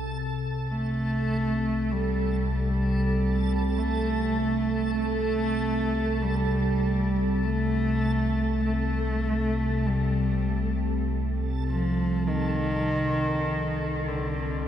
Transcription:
<<
  \new Staff \with { instrumentName = "Synth texture" } { \time 4/4 \tempo 4 = 49 a'1~ | a'1~ | a'1 | }
  \new Staff \with { instrumentName = "Cello" } { \clef bass \time 4/4 r8 a4 g8 g4 a4 | a4 g4 a4 a4 | g4 r8 f8 ees4. d8 | }
  \new Staff \with { instrumentName = "Synth drone" } { \clef bass \time 4/4 <c, c>1~ | <c, c>1~ | <c, c>1 | }
>>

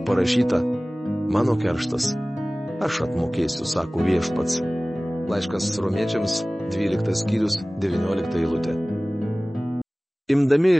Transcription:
\new Staff \with { instrumentName = "Steel-string acoustic guitar" } { \clef bass \time 6/8 \key e \major \tempo 4. = 61 << { b8 dis'2~ dis'8 | gis8 dis'2~ dis'8 | <e gis b fis'>8 b2~ b8 | <e cis' e'>8 cis'2~ cis'8 |
<e gis b gis'>8 b2~ b8 | } \\ { b,4 dis8 gis,8 a,8 b,8 | cis4 e8 b,8 cis8 dis8 | e,4 e8 e,8 fis,8 gis,8 | a,4 e8 a,8 gis,8 fis,8 |
e,4 e8 gis,8 a,8 b,8 | } >> }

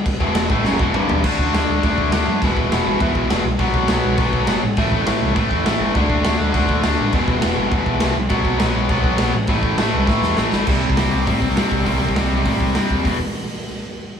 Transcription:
<<
  \new Staff \with { instrumentName = "Distorted electric guitar" } { \clef bass \time 4/4 \key e \minor \tempo 4 = 204 r8 <e, b, e>4 <a, e a>8 <fis, cis fis>8 <e, b, e>8 <g, d g>4 | <d a d'>4 <d a d'>4 <d a d'>4 <d a d'>4 | <e, b, e>4 <e, b, e>4 <e, b, e>4 <e, b, e>8 r8 | <b, fis b>4 <b, fis b>4 <b, fis b>4 <b, fis b>8 r8 |
<a, e a>4 <a, e a>4 <a, e a>4 <a, e a>4 | <d a d'>4 <d a d'>4 <d a d'>4 <d a d'>4 | <e, b, e>4 <e, b, e>4 <e, b, e>4 <e, b, e>8 r8 | <b, fis b>4 <b, fis b>4 <b, fis b>4 <b, fis b>8 r8 |
<a, e a>4 <a, e a>4 <a, e a>4 <a, e a>4 | <c g c'>4 <c g c'>4 <c g c'>4 <c g c'>4 | <c g c'>4 <c g c'>4 <c g c'>4 <c g c'>4 | <e, b, e>8 r2. r8 | }
  \new Staff \with { instrumentName = "Picked electric bass" } { \clef bass \time 4/4 \key e \minor r8 e,,4 a,,8 fis,,8 e,,8 g,,4 | d,8 d,8 d,8 d,8 d,8 d,8 d,8 fis,8 | e,,8 e,,8 e,,8 g,,8 e,8 b,,8 e,,8 b,,8 | b,,8 b,,8 b,,8 b,,8 b,,8 b,,8 g,,8 a,,8 |
a,,8 a,,8 a,,8 c,8 a,8 e,8 a,,8 g,,8 | d,8 d,8 d,8 d,8 d,8 d,8 d,8 a,,8 | e,,8 e,,8 e,,8 g,,8 e,8 b,,8 c,8 b,,8 | b,,8 b,,8 b,,8 b,,8 b,,8 b,,8 b,,8 a,,8 |
a,,8 a,,8 a,,8 c,8 a,8 e,8 a,,8 g,,8 | c,8 c,8 c,8 c,8 a,8 c,8 g,8 c,8 | c,8 c,8 c,8 c,8 a,8 c,8 g,8 dis,8 | e,,8 r2. r8 | }
  \new DrumStaff \with { instrumentName = "Drums" } \drummode { \time 4/4 <cymc bd>8 bd8 <cymc sn>8 bd8 sn8 bd8 toml8 tomfh8 | <cymc bd>8 bd8 <cymc sn>4 <cymc bd>8 bd8 <cymc sn>4 | <cymc bd>8 bd8 <cymc sn>4 <cymc bd>8 bd8 <cymc sn>4 | <cymc bd>8 bd8 <cymc sn>4 <cymc bd>8 bd8 <cymc sn>4 |
<cymc bd>8 bd8 <cymc sn>4 <cymc bd>8 bd8 <cymc sn>4 | <cymc bd>8 bd8 <cymc sn>4 <cymc bd>8 bd8 <cymc sn>4 | <cymc bd>8 bd8 <cymc sn>4 <cymc bd>8 bd8 <cymc sn>4 | <cymc bd>8 bd8 <cymc sn>4 <cymc bd>8 bd8 <cymc sn>4 |
<cymc bd>8 bd8 <cymc sn>4 <bd sn>8 sn8 sn8 sn8 | <cymc bd>8. bd16 <hho sn>4 <hho bd>8 bd8 <hho sn>8 bd8 | <hho bd>8. bd16 <hho sn>4 <hho bd>8 bd8 <hho sn>8 bd8 | <hho bd>4 r4 r4 r4 | }
>>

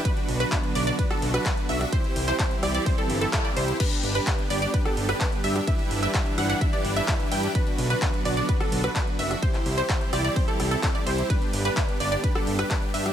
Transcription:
<<
  \new Staff \with { instrumentName = "Synth pluck" } { \time 4/4 \key g \major \tempo 4 = 128 b'8. b'16 b'8 d''16 d''16 b'16 a'8 b'16 b'8 e''8 | c''8. c''16 c''8 d''16 d''16 c''16 a'8 a'16 a'16 d''16 c''8 | b'8. b'16 b'8 d''16 d''16 b'16 a'8 b'16 b'8 e''8 | e''8. e''16 e''8 fis''16 fis''16 e''16 d''8 e''16 e''8 g''8 |
b'8. b'16 b'8 d''16 d''16 b'16 a'8 b'16 b'8 e''8 | c''8. c''16 c''8 d''16 d''16 c''16 a'8 a'16 a'16 d''16 c''8 | b'8. b'16 b'8 d''16 d''16 b'16 a'8 b'16 b'8 e''8 | }
  \new Staff \with { instrumentName = "Supersaw synth" } { \time 4/4 \key g \major <d' fis' b'>8. <d' fis' b'>16 <d' fis' b'>8 <d' fis' d''>16 <d' fis' d''>16 <d' fis' b'>16 <d' fis' a'>8 <d' fis' b'>16 d'8 <d' fis' e''>8 | <e' g' c''>8. <e' g' c''>16 <e' g' c''>8 <e' g' d''>16 <e' g' d''>16 <e' g' c''>16 <e' g' a'>8 <e' g' a'>16 r16 <e' g' d''>16 <e' g' c''>8 | <d' g' b'>8. <d' g' b'>16 <d' g' b'>8 <d' g' d''>16 <d' g' d''>16 <d' g' b'>16 <d' g' a'>8 <d' g' b'>16 <d' g' b'>8 <d' g' e''>8 | <d' e' g' b' e''>8. <d' e' g' b' e''>16 r8 <d' e' g' b' fis''>16 <d' e' g' b' fis''>16 <e' g' b' e''>16 <d' e' g' b' d''>8 <d' e' g' b' e''>16 <d' e' g' b' e''>8 <d' e' g' b' g''>8 |
<d' fis' b'>8. <d' fis' b'>16 <d' fis' b'>8 <d' fis' d''>16 <d' fis' d''>16 <d' fis' b'>16 <d' fis' a'>8 <d' fis' b'>16 <d' b'>8 <d' fis' e''>8 | <e' g' c''>8. <e' g' c''>16 <e' g' c''>8 <e' g' d''>16 <e' g' d''>16 <e' g' c''>16 <e' g' a'>8 <e' g' a'>16 <e' g' a'>16 <e' g' d''>16 <e' g' c''>8 | <d' g' b'>8. <d' g' b'>16 b'8 <d' g' d''>16 <d' g' d''>16 <d' g' b'>16 <d' g' a'>8 <d' g' b'>16 <g' b'>8 <d' g' e''>8 | }
  \new Staff \with { instrumentName = "String section" } { \clef bass \time 4/4 \key g \major << { <d b>1 | <e c'>1 | <d b>1 | <e d'>1 |
<d b>1 | <e c'>1 | <d b>1 | } \\ { fis1 | g1 | g1~ | g1 |
fis1 | g1~ | g1 | } >> }
  \new Staff \with { instrumentName = "Analog synth bass" } { \clef bass \time 4/4 \key g \major r8 b,,8 r8 b,,8 r8 b,,8 r8 b,,8 | r8 c,8 r8 c,8 r8 g,,8 r8 c,8 | r8 g,,8 r8 g,,8 r8 g,,8 r8 g,8 | r8 g,,8 r8 g,,8 r8 g,,8 r8 g,8 |
r8 b,,8 r8 b,,8 r8 b,,8 r8 fis,,8 | r8 c,8 r8 c,8 r8 c,8 r8 c,8 | r8 g,,8 r8 g,,8 r8 g,,8 r8 g,8 | }
  \new DrumStaff \with { instrumentName = "Drums" } \drummode { \time 4/4 <hh bd cymr>16 hh16 hho16 hh16 <hc hh bd cymr>16 hh16 hho16 hh16 <hh bd cymr>16 <hh ss>16 hho16 <hh ss>16 <hc hh bd cymr>16 hh16 hho16 <hh ss>16 | <hh bd cymr>16 hh16 hho16 <hc hh>16 <hc hh bd cymr>16 hh16 <hho ss>16 hh16 <hho bd cymr>16 hh16 hho16 hh16 <hc hh bd cymr>16 hh16 hho16 hh16 | <cymc hh bd cymr>16 hh16 hho16 hh16 <hc hh bd cymr>16 hh16 hho16 hh16 <hh bd cymr>16 <hh ss>16 hho16 <hh ss>16 <hc hh bd cymr>16 hh16 hho16 <hh ss>16 | <hh bd cymr>16 hh16 hho16 hh16 <hc hh bd cymr>16 hh16 <hho ss>16 hh16 <hh bd cymr>16 hh16 hho16 hh16 <hc hh bd cymr>16 hh16 hho16 hh16 |
<hh bd cymr>16 hh16 hho16 hh16 <hc hh bd cymr>16 hh16 hho16 hh16 <hh bd cymr>16 <hh ss>16 hho16 <hh ss>16 <hc hh bd cymr>16 hh16 hho16 <hh ss>16 | <hh bd cymr>16 <hc hh>16 hho16 hh16 <hc hh bd cymr>16 hh16 <hho ss>16 hh16 <hho bd cymr>16 hh16 <hho ss>16 hh16 <hc hh bd cymr>16 hh16 hho16 hh16 | <hh bd cymr>16 hh16 hho16 hh16 <hc hh bd cymr>16 hh16 hho16 hh16 <hh bd cymr>16 <hh ss>16 hho16 <hh ss>16 <hc hh bd cymr>16 hh16 hho16 <hh ss>16 | }
>>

